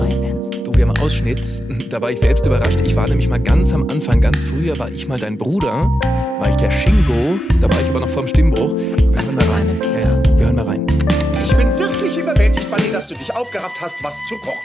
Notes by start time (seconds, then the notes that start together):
Already playing: C2 G3 A#3 C4 F4 A#4 D5
0.11 closed hi-hat
0.52 closed hi-hat
0.74 A1, kick
0.96 finger snap, closed hi-hat
1.37 closed hi-hat
1.80 closed hi-hat
2.01 G4 A#4
2.22 A#4 D5, muted fingered electric bass stroke, kick, closed hi-hat
2.43 G1 A4 C5
2.63 F1 F#3 C4 D#4 F4 A4, finger snap, closed hi-hat
2.86 A1
3.07 A#1, closed hi-hat
3.47 C2 G3 C4 D4 F4, kick, closed hi-hat
3.51 A#4
3.90 closed hi-hat
4.12 D2, kick
4.34 finger snap, closed hi-hat
4.75 closed hi-hat
5.18 closed hi-hat
5.60 A#5, muted fingered electric bass stroke, closed hi-hat
5.82 C2
6.01 A#1 C4 C5 G5, finger snap, closed hi-hat
6.44 C2 D4 D5, closed hi-hat
6.59 closed hi-hat
6.73 closed hi-hat
6.86 D2, kick, closed hi-hat, crash
7.29 C4 E4 F4
7.50 E2, kick, cross-stick
7.69 C4 C5, snare, closed hi-hat
8.35 kick
8.54 F3 A3 C4 E4 A4, closed hi-hat
8.98 kick, closed hi-hat
9.19 cross-stick
9.38 E2 A3 A4, snare, closed hi-hat
9.81 C4 C5, closed hi-hat
10.04 C2
10.25 D2, kick, closed hi-hat
10.67 F3 C4 E4
10.88 D2, cross-stick
11.07 D4 D5, snare, closed hi-hat
11.49 C4 C5, kick
11.94 closed hi-hat
12.36 kick, closed hi-hat
12.57 cross-stick
12.77 A3 A4, snare, closed hi-hat